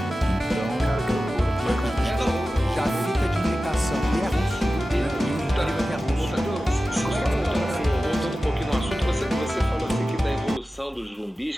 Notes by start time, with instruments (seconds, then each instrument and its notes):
Already playing: upright bass F#2, steel-string acoustic guitar D3 F#3 C4, clean electric guitar B3
0.10 steel-string acoustic guitar C4 D4 A4, tenor saxophone E4, closed hi-hat
0.21 upright bass A2, clean electric guitar D3 A3, steel-string acoustic guitar F#3 C4 D4 A4, kick, closed hi-hat
0.39 upright bass B2, steel-string acoustic guitar C4 D4 A4, tenor saxophone D4, closed hi-hat
0.49 upright bass C3, steel-string acoustic guitar D3 F#3 C4 D4 A4, clean electric guitar B3, snare, closed hi-hat
0.69 tenor saxophone C4, steel-string acoustic guitar C4 D4 A4, closed hi-hat
0.80 upright bass B2, steel-string acoustic guitar D3 F#3 C4 D4 A4, clean electric guitar A3, tenor saxophone E4, kick, closed hi-hat
0.98 steel-string acoustic guitar C4 D4 A4, tenor saxophone F#4, closed hi-hat
1.09 upright bass A2, steel-string acoustic guitar D3 F#3 C4 D4 A4, clean electric guitar B3, snare, closed hi-hat
1.27 steel-string acoustic guitar C4 D4 A4, tenor saxophone D4, closed hi-hat
1.37 upright bass F#2, clean electric guitar D3 A3, steel-string acoustic guitar F#3 C4 D4 A4, tenor saxophone E4, kick, closed hi-hat
1.56 steel-string acoustic guitar C4 D4 A4, closed hi-hat
1.60 tenor saxophone F#4
1.66 upright bass C2, steel-string acoustic guitar D3 F#3 C4 D4 A4, clean electric guitar B3, snare, closed hi-hat
1.84 steel-string acoustic guitar C4 D4 A4, closed hi-hat
1.90 tenor saxophone E4
1.95 upright bass C2, steel-string acoustic guitar C3 G3 A#3 E4 G4, kick, closed hi-hat
2.14 steel-string acoustic guitar A#3 E4 G4, closed hi-hat
2.18 tenor saxophone G4
2.25 upright bass E2, steel-string acoustic guitar C3 G3 A#3 E4 G4, clean electric guitar A3, snare, closed hi-hat
2.29 tenor saxophone G4
2.44 steel-string acoustic guitar A#3 E4 G4, tenor saxophone E4, snare, closed hi-hat
2.54 upright bass G2, clean electric guitar C3, steel-string acoustic guitar G3 A#3 E4 G4, kick, closed hi-hat
2.59 tenor saxophone C4
2.73 upright bass A2, steel-string acoustic guitar A#3 E4 G4, closed hi-hat
2.78 tenor saxophone D4
2.83 upright bass A#2, steel-string acoustic guitar C3 G3 A#3 E4 G4, clean electric guitar A3, snare, closed hi-hat
2.88 tenor saxophone E4
3.03 steel-string acoustic guitar A#3 E4 G4, tenor saxophone G4, closed hi-hat
3.13 upright bass G1, steel-string acoustic guitar G2 D3 F3 B3 F4 G4, tenor saxophone F4, kick, closed hi-hat
3.32 steel-string acoustic guitar F3 B3 F4 G4, tenor saxophone E4, closed hi-hat
3.42 upright bass D2, steel-string acoustic guitar G2 D3 F3 B3 F4 G4, clean electric guitar E3, snare, closed hi-hat
3.61 steel-string acoustic guitar F3 B3 F4 G4, tenor saxophone F#4, closed hi-hat
3.73 upright bass D2, clean electric guitar D3 A3, steel-string acoustic guitar F#3 C4 D4 A4, kick, snare
3.83 snare
3.91 steel-string acoustic guitar C4 D4 A4, snare
4.02 upright bass C2, steel-string acoustic guitar D3 F#3 C4 D4 A4, clean electric guitar B3, kick, snare
4.13 snare
4.21 steel-string acoustic guitar C4 D4 A4, snare
4.32 upright bass G1, steel-string acoustic guitar G2 D3 F3 B3 F4 G4, tenor saxophone G4, kick, crash
4.50 steel-string acoustic guitar F3 B3 F4 G4, tenor saxophone A#4, ride
4.61 upright bass B1, steel-string acoustic guitar G2 D3 F3 B3 F4 G4, clean electric guitar E3, tenor saxophone G4, snare, ride
4.79 steel-string acoustic guitar F3 B3 F4 G4, tenor saxophone F4, ride
4.90 upright bass D2, clean electric guitar G2 D3, steel-string acoustic guitar F3 B3 F4 G4, tenor saxophone D4, kick, ride
5.08 upright bass E2, steel-string acoustic guitar F3 B3 F4 G4, tenor saxophone F4, ride
5.20 upright bass F2, steel-string acoustic guitar G2 D3 F3 B3 F4 G4, clean electric guitar E3, tenor saxophone D4, snare, ride
5.38 steel-string acoustic guitar F3 B3 F4 G4, tenor saxophone A#3, ride
5.49 upright bass E2, steel-string acoustic guitar G2 D3 F3 B3 F4 G4, tenor saxophone G3, kick, ride
5.67 steel-string acoustic guitar F3 B3 F4 G4, tenor saxophone G3, ride
5.79 upright bass D2, steel-string acoustic guitar G2 D3 F3 B3 F4 G4, clean electric guitar E3, snare, ride
5.97 steel-string acoustic guitar F3 B3 F4 G4, snare, ride
6.08 upright bass B1, clean electric guitar G2 D3, steel-string acoustic guitar F3 B3 F4 G4, kick, ride
6.26 steel-string acoustic guitar F3 B3 F4 G4, ride
6.37 upright bass F1, steel-string acoustic guitar G2 D3 F3 B3 F4 G4, clean electric guitar E3, snare, ride
6.56 steel-string acoustic guitar F3 B3 F4 G4, ride
6.66 upright bass G1, steel-string acoustic guitar G2 D3 F3 B3 F4 G4, tenor saxophone G4, kick, ride
6.85 steel-string acoustic guitar F3 B3 F4 G4, tenor saxophone A#4, ride
6.96 upright bass B1, steel-string acoustic guitar G2 D3 F3 B3 F4 G4, clean electric guitar E3, tenor saxophone G4, snare, ride
7.15 steel-string acoustic guitar F3 B3 F4 G4, tenor saxophone F4, ride
7.25 upright bass D2, clean electric guitar G2 D3, steel-string acoustic guitar F3 B3 F4 G4, tenor saxophone D4, kick, ride
7.43 upright bass E2, steel-string acoustic guitar B3 F4 G4, tenor saxophone F4, ride
7.47 steel-string acoustic guitar F3
7.55 upright bass F2, steel-string acoustic guitar G2 D3 F3 B3 F4 G4, clean electric guitar E3, tenor saxophone D4, snare, ride
7.73 steel-string acoustic guitar F3 B3 F4 G4, tenor saxophone A#3, ride
7.84 upright bass E2, steel-string acoustic guitar G2 D3 F3 B3 F4 G4, tenor saxophone G3, kick, ride
8.03 steel-string acoustic guitar F3 B3 F4 G4, tenor saxophone G3, ride
8.13 upright bass D2, steel-string acoustic guitar G2 D3 F3 B3 F4 G4, clean electric guitar E3, snare, ride
8.31 steel-string acoustic guitar F3 B3 F4 G4, ride
8.42 upright bass B1, clean electric guitar G2 D3, steel-string acoustic guitar F3 B3 F4 G4, kick, ride
8.61 steel-string acoustic guitar F3 B3 F4 G4, ride
8.72 upright bass F1, steel-string acoustic guitar G2 D3 F3 B3 F4 G4, clean electric guitar E3, kick, snare, ride
8.91 steel-string acoustic guitar F3 B3 F4 G4, tenor saxophone D4, ride
9.01 upright bass C2, steel-string acoustic guitar C3 G3 A#3 E4 G4, tenor saxophone C4, kick, ride
9.19 steel-string acoustic guitar A#3 E4 G4, tenor saxophone D4, ride
9.30 upright bass E2, steel-string acoustic guitar C3 G3 A#3 E4 G4, clean electric guitar A3, tenor saxophone C4, snare, ride
9.49 steel-string acoustic guitar A#3 E4 G4, tenor saxophone E4, snare, ride
9.60 upright bass G2, clean electric guitar C3, steel-string acoustic guitar G3 A#3 E4 G4, kick, ride
9.79 upright bass A2, steel-string acoustic guitar A#3 E4 G4, ride
9.89 upright bass A#2, steel-string acoustic guitar C3 G3 A#3 E4 G4, clean electric guitar A3, snare, ride
10.07 steel-string acoustic guitar A#3 E4 G4, ride
10.18 upright bass A2, steel-string acoustic guitar C3 G3 A#3 E4 G4, kick, ride
10.37 steel-string acoustic guitar A#3 E4 G4, ride
10.48 upright bass G2, steel-string acoustic guitar C3 G3 A#3 E4 G4, clean electric guitar A3, snare, ride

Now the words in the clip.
Então. Cara, que loucura, que bacana. Já, é, não, o, já o, fica de indicação. E é russo. E, né? O incrível é que é russo. Tadeu, Como é que é a fotografia? Voltando, voltando um pouquinho no assunto, você, você falou assim que da evolução dos zumbis,